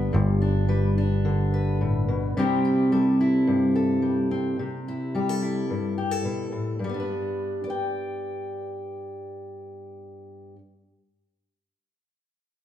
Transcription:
Already playing: picked electric bass G1, steel-string acoustic guitar G2 D3 G3 B3 D4 B4
0.13 picked electric bass G1, steel-string acoustic guitar G2
0.42 steel-string acoustic guitar D4
0.68 steel-string acoustic guitar G3 B4
0.98 steel-string acoustic guitar D4
1.25 steel-string acoustic guitar D3
1.54 steel-string acoustic guitar B4
1.81 steel-string acoustic guitar A2
2.08 steel-string acoustic guitar B2
2.37 steel-string acoustic guitar C3 G3 C4 E4 G4
2.65 steel-string acoustic guitar E4
2.92 steel-string acoustic guitar G3 A4
3.21 steel-string acoustic guitar E4
3.47 steel-string acoustic guitar G2
3.76 steel-string acoustic guitar A4
4.02 steel-string acoustic guitar G3
4.31 steel-string acoustic guitar C4
4.59 steel-string acoustic guitar C3
4.88 steel-string acoustic guitar E4
5.15 steel-string acoustic guitar G3 G4
5.29 steel-string acoustic guitar A4
5.42 steel-string acoustic guitar E4
5.70 steel-string acoustic guitar G2
5.98 steel-string acoustic guitar G4
6.11 steel-string acoustic guitar A4
6.25 steel-string acoustic guitar B2
6.52 steel-string acoustic guitar A2
6.79 steel-string acoustic guitar G2
6.84 steel-string acoustic guitar G3
6.89 steel-string acoustic guitar B3
6.94 steel-string acoustic guitar D4
7.00 steel-string acoustic guitar B4
7.64 steel-string acoustic guitar D5
7.70 steel-string acoustic guitar G5

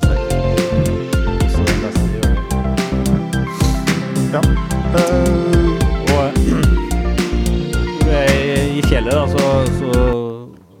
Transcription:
Already playing: string machine F4
0.03 analog synth bass F1, string machine C3 F3 A3 A4, soft synth lead C5, synth pluck F6, kick, closed hi-hat
0.16 synth pluck A5
0.30 analog synth bass F1, synth pluck F5, closed hi-hat
0.44 analog synth bass F1, synth pluck C5
0.58 synth pluck F4, snare, closed hi-hat
0.71 analog synth bass F1, synth pluck A3
0.85 analog synth bass F1, synth pluck F3, closed hi-hat
0.99 synth pluck C3
1.13 synth pluck F6, kick, closed hi-hat
1.27 analog synth bass F1, synth pluck A5
1.40 synth pluck F5, kick, closed hi-hat
1.54 analog synth bass F2, synth pluck C5
1.68 analog synth bass F1, synth pluck F4, snare, clap, closed hi-hat
1.82 synth pluck A3
1.95 analog synth bass A#1, synth pluck F3, kick, open hi-hat
2.09 synth pluck C3
2.23 analog synth bass C2, string machine C3 E3 G3 E4 G4, synth pluck G6, kick, closed hi-hat
2.37 synth pluck C6
2.51 analog synth bass C2, synth pluck G5, closed hi-hat
2.64 analog synth bass C2, synth pluck E5
2.78 synth pluck G4, snare, closed hi-hat
2.92 analog synth bass C2, synth pluck C4
3.06 analog synth bass C2, synth pluck G3, closed hi-hat
3.19 synth pluck E3
3.33 analog synth bass C2, synth pluck G6, closed hi-hat
3.47 synth pluck C6
3.60 analog synth bass C2, synth pluck G5, kick, closed hi-hat
3.74 synth pluck E5
3.88 analog synth bass E2, synth pluck G4, snare, clap, closed hi-hat
4.02 synth pluck C4
4.16 analog synth bass C2, synth pluck G3, open hi-hat
4.29 synth pluck E3
4.43 analog synth bass C2, string machine A4, synth pluck G6, kick, closed hi-hat
4.57 synth pluck C6
4.71 analog synth bass C2, synth pluck G5, closed hi-hat
4.84 analog synth bass C2, synth pluck E5
4.98 synth pluck G4, snare, closed hi-hat
5.12 analog synth bass C2, synth pluck C4
5.26 analog synth bass C2, synth pluck G3, closed hi-hat
5.39 synth pluck E3
5.53 analog synth bass C2, synth pluck G6, kick, closed hi-hat
5.67 synth pluck C6
5.81 analog synth bass C2, synth pluck G5, kick, closed hi-hat
5.95 synth pluck E5
6.08 analog synth bass E2, synth pluck G4, snare, clap, closed hi-hat
6.22 synth pluck C4
6.36 analog synth bass C2, synth pluck G3, kick, open hi-hat
6.50 synth pluck E3
6.63 analog synth bass A#1, string machine D3 F3 A#3 F4 A#4, synth pluck F6, kick, closed hi-hat
6.77 synth pluck A#5
6.91 analog synth bass A#1, synth pluck F5, closed hi-hat
7.05 analog synth bass A#1, synth pluck D5
7.18 synth pluck F4, snare, closed hi-hat
7.32 analog synth bass A#1, synth pluck A#3
7.46 analog synth bass A#1, synth pluck F3, closed hi-hat
7.60 synth pluck D3
7.73 analog synth bass A#1, synth pluck F6, closed hi-hat
7.87 synth pluck A#5
8.01 analog synth bass A#1, synth pluck F5, kick, closed hi-hat
8.15 synth pluck D5
8.28 analog synth bass D2, synth pluck F4, snare, clap, closed hi-hat
8.42 synth pluck A#3
8.56 analog synth bass A#1, synth pluck F3, open hi-hat
8.70 synth pluck D3
8.83 analog synth bass F1, string machine C3 A3 A4, synth pluck F6, kick, closed hi-hat
8.97 synth pluck A5
9.11 analog synth bass F1, synth pluck F5, closed hi-hat
9.25 analog synth bass F1, synth pluck C5
9.38 synth pluck F4, snare, closed hi-hat
9.52 analog synth bass F1, synth pluck A3
9.66 analog synth bass F1, synth pluck F3, closed hi-hat
9.80 synth pluck C3
9.93 analog synth bass F1, synth pluck F6, kick, closed hi-hat
10.07 synth pluck A5

